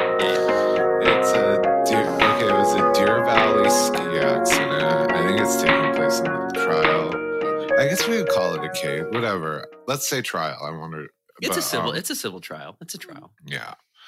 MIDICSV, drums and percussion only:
0, 0, Header, 1, 2, 480
1, 0, Start_track
1, 0, Key_signature, 6, "major"
1, 0, Tempo, 577478
1, 1357, Time_signature, 4, 2, 24, 8
1, 11246, End_track
2, 0, Start_track
2, 0, Title_t, "Drums"
2, 162, Note_on_c, 9, 42, 70
2, 245, Note_off_c, 9, 42, 0
2, 283, Note_on_c, 9, 36, 75
2, 366, Note_off_c, 9, 36, 0
2, 401, Note_on_c, 9, 36, 90
2, 405, Note_on_c, 9, 42, 72
2, 484, Note_off_c, 9, 36, 0
2, 488, Note_off_c, 9, 42, 0
2, 633, Note_on_c, 9, 42, 72
2, 639, Note_on_c, 9, 36, 85
2, 716, Note_off_c, 9, 42, 0
2, 722, Note_off_c, 9, 36, 0
2, 875, Note_on_c, 9, 42, 84
2, 895, Note_on_c, 9, 38, 104
2, 958, Note_off_c, 9, 42, 0
2, 978, Note_off_c, 9, 38, 0
2, 1118, Note_on_c, 9, 42, 75
2, 1202, Note_off_c, 9, 42, 0
2, 1357, Note_on_c, 9, 36, 110
2, 1360, Note_on_c, 9, 42, 80
2, 1440, Note_off_c, 9, 36, 0
2, 1443, Note_off_c, 9, 42, 0
2, 1600, Note_on_c, 9, 42, 68
2, 1683, Note_off_c, 9, 42, 0
2, 1720, Note_on_c, 9, 36, 88
2, 1803, Note_off_c, 9, 36, 0
2, 1825, Note_on_c, 9, 42, 89
2, 1842, Note_on_c, 9, 38, 112
2, 1908, Note_off_c, 9, 42, 0
2, 1925, Note_off_c, 9, 38, 0
2, 2073, Note_on_c, 9, 42, 79
2, 2156, Note_off_c, 9, 42, 0
2, 2195, Note_on_c, 9, 36, 76
2, 2278, Note_off_c, 9, 36, 0
2, 2311, Note_on_c, 9, 42, 72
2, 2312, Note_on_c, 9, 36, 97
2, 2394, Note_off_c, 9, 42, 0
2, 2396, Note_off_c, 9, 36, 0
2, 2550, Note_on_c, 9, 42, 73
2, 2553, Note_on_c, 9, 36, 91
2, 2633, Note_off_c, 9, 42, 0
2, 2636, Note_off_c, 9, 36, 0
2, 2785, Note_on_c, 9, 42, 84
2, 2804, Note_on_c, 9, 38, 98
2, 2868, Note_off_c, 9, 42, 0
2, 2888, Note_off_c, 9, 38, 0
2, 3028, Note_on_c, 9, 42, 71
2, 3111, Note_off_c, 9, 42, 0
2, 3273, Note_on_c, 9, 42, 72
2, 3356, Note_off_c, 9, 42, 0
2, 3507, Note_on_c, 9, 42, 70
2, 3590, Note_off_c, 9, 42, 0
2, 3743, Note_on_c, 9, 42, 90
2, 3759, Note_on_c, 9, 38, 115
2, 3826, Note_off_c, 9, 42, 0
2, 3842, Note_off_c, 9, 38, 0
2, 3989, Note_on_c, 9, 42, 70
2, 4072, Note_off_c, 9, 42, 0
2, 4115, Note_on_c, 9, 36, 73
2, 4198, Note_off_c, 9, 36, 0
2, 4234, Note_on_c, 9, 36, 99
2, 4234, Note_on_c, 9, 42, 71
2, 4317, Note_off_c, 9, 42, 0
2, 4318, Note_off_c, 9, 36, 0
2, 4466, Note_on_c, 9, 42, 74
2, 4473, Note_on_c, 9, 36, 79
2, 4549, Note_off_c, 9, 42, 0
2, 4556, Note_off_c, 9, 36, 0
2, 4708, Note_on_c, 9, 42, 89
2, 4728, Note_on_c, 9, 38, 101
2, 4791, Note_off_c, 9, 42, 0
2, 4811, Note_off_c, 9, 38, 0
2, 4850, Note_on_c, 9, 38, 36
2, 4933, Note_off_c, 9, 38, 0
2, 4955, Note_on_c, 9, 42, 66
2, 4956, Note_on_c, 9, 36, 82
2, 5038, Note_off_c, 9, 42, 0
2, 5039, Note_off_c, 9, 36, 0
2, 5198, Note_on_c, 9, 36, 98
2, 5198, Note_on_c, 9, 42, 70
2, 5281, Note_off_c, 9, 36, 0
2, 5281, Note_off_c, 9, 42, 0
2, 5440, Note_on_c, 9, 42, 66
2, 5523, Note_off_c, 9, 42, 0
2, 5673, Note_on_c, 9, 42, 78
2, 5689, Note_on_c, 9, 38, 113
2, 5756, Note_off_c, 9, 42, 0
2, 5773, Note_off_c, 9, 38, 0
2, 5915, Note_on_c, 9, 42, 66
2, 5921, Note_on_c, 9, 36, 80
2, 5998, Note_off_c, 9, 42, 0
2, 6004, Note_off_c, 9, 36, 0
2, 6159, Note_on_c, 9, 36, 93
2, 6161, Note_on_c, 9, 42, 68
2, 6242, Note_off_c, 9, 36, 0
2, 6245, Note_off_c, 9, 42, 0
2, 6388, Note_on_c, 9, 42, 66
2, 6396, Note_on_c, 9, 36, 77
2, 6471, Note_off_c, 9, 42, 0
2, 6479, Note_off_c, 9, 36, 0
2, 6627, Note_on_c, 9, 42, 89
2, 6647, Note_on_c, 9, 38, 96
2, 6711, Note_off_c, 9, 42, 0
2, 6730, Note_off_c, 9, 38, 0
2, 6871, Note_on_c, 9, 42, 64
2, 6954, Note_off_c, 9, 42, 0
2, 7111, Note_on_c, 9, 42, 72
2, 7114, Note_on_c, 9, 36, 95
2, 7194, Note_off_c, 9, 42, 0
2, 7197, Note_off_c, 9, 36, 0
2, 7355, Note_on_c, 9, 42, 59
2, 7438, Note_off_c, 9, 42, 0
2, 7480, Note_on_c, 9, 36, 83
2, 7564, Note_off_c, 9, 36, 0
2, 7586, Note_on_c, 9, 42, 77
2, 7603, Note_on_c, 9, 38, 108
2, 7669, Note_off_c, 9, 42, 0
2, 7686, Note_off_c, 9, 38, 0
2, 7839, Note_on_c, 9, 42, 60
2, 7922, Note_off_c, 9, 42, 0
2, 8084, Note_on_c, 9, 42, 71
2, 8167, Note_off_c, 9, 42, 0
2, 8311, Note_on_c, 9, 42, 62
2, 8318, Note_on_c, 9, 36, 80
2, 8394, Note_off_c, 9, 42, 0
2, 8401, Note_off_c, 9, 36, 0
2, 8552, Note_on_c, 9, 42, 81
2, 8572, Note_on_c, 9, 38, 93
2, 8636, Note_off_c, 9, 42, 0
2, 8655, Note_off_c, 9, 38, 0
2, 8796, Note_on_c, 9, 42, 67
2, 8879, Note_off_c, 9, 42, 0
2, 11246, End_track
0, 0, End_of_file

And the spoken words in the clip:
yeah. Yeah. It's a deer. Okay, it was a Deer Valley ski accident. I think it's taking place in the trial. I guess we would call it a case. Whatever. Let's say trial. I wonder. it's but, a civil. um, it's a civil trial. It's a trial. yeah.